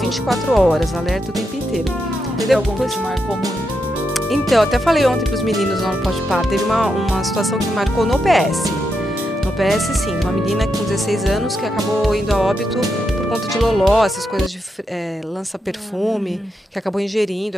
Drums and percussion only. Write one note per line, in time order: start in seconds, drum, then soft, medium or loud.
0.04 closed hi-hat medium
0.18 closed hi-hat soft
0.31 snare loud
0.44 closed hi-hat medium
0.57 kick medium
0.57 closed hi-hat medium
0.70 closed hi-hat soft
0.82 kick medium
0.82 closed hi-hat medium
0.96 closed hi-hat soft
1.09 kick medium
1.09 closed hi-hat medium
1.22 closed hi-hat soft
1.35 snare medium
1.48 closed hi-hat soft
1.61 closed hi-hat medium
1.74 closed hi-hat medium
1.87 kick loud
1.87 closed hi-hat medium
1.99 closed hi-hat medium
2.12 closed hi-hat medium
2.26 closed hi-hat soft
2.39 snare loud
2.52 closed hi-hat medium
2.65 kick medium
2.65 closed hi-hat medium
2.78 closed hi-hat soft
2.91 closed hi-hat medium
3.04 closed hi-hat soft
3.17 kick medium
3.17 closed hi-hat medium
3.30 closed hi-hat soft
3.43 snare medium
3.57 closed hi-hat soft
3.69 closed hi-hat medium
3.83 closed hi-hat medium
3.96 closed hi-hat medium
4.08 closed hi-hat medium
4.22 closed hi-hat medium
4.35 closed hi-hat soft
4.47 snare loud
4.61 closed hi-hat medium
4.74 kick medium
4.74 closed hi-hat medium
4.87 closed hi-hat soft
5.00 closed hi-hat medium
5.13 closed hi-hat soft
5.26 kick medium
5.26 closed hi-hat medium
5.39 closed hi-hat soft
5.52 snare loud
5.66 closed hi-hat soft
5.79 closed hi-hat medium
5.92 closed hi-hat medium
6.05 kick loud
6.05 crash medium
6.31 closed hi-hat medium
6.44 kick medium
6.57 snare loud
6.57 closed hi-hat medium
6.83 closed hi-hat medium
7.09 kick medium
7.09 closed hi-hat medium
7.35 closed hi-hat medium
7.61 snare loud
7.61 closed hi-hat medium
7.87 kick medium
7.87 open hi-hat medium
8.13 kick loud
8.13 closed hi-hat medium
8.39 closed hi-hat medium
8.65 snare loud
8.65 closed hi-hat medium
8.91 closed hi-hat medium
9.17 closed hi-hat loud
9.43 kick loud
9.43 closed hi-hat medium
9.70 snare loud
9.70 closed hi-hat medium
9.95 kick medium
9.95 open hi-hat medium
10.22 kick loud
10.22 closed hi-hat medium
10.48 closed hi-hat medium
10.61 kick loud
10.74 snare loud
10.74 closed hi-hat medium
10.74 tambourine medium
11.01 closed hi-hat medium
11.26 kick loud
11.26 closed hi-hat loud
11.53 closed hi-hat medium
11.79 snare loud
11.79 closed hi-hat medium
11.79 tambourine medium
12.04 kick medium
12.04 open hi-hat medium
12.31 kick loud
12.31 closed hi-hat medium
12.57 closed hi-hat medium
12.83 snare loud
12.83 closed hi-hat medium
12.83 tambourine medium
13.09 kick medium
13.09 closed hi-hat medium
13.35 closed hi-hat medium
13.61 kick loud
13.61 closed hi-hat medium
13.87 kick loud
13.87 crash medium
14.39 kick loud
14.39 crash loud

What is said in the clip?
24 horas, alerta o tempo inteiro. Teve algum que depois- te marcou muito? Então, eu até falei ontem para os meninos lá no Pode Pá, teve uma, uma situação que me marcou no PS. No PS, sim, de uma menina com 16 anos que acabou indo a óbito por conta de loló, essas coisas de fr- eh, lança-perfume, que acabou ingerindo.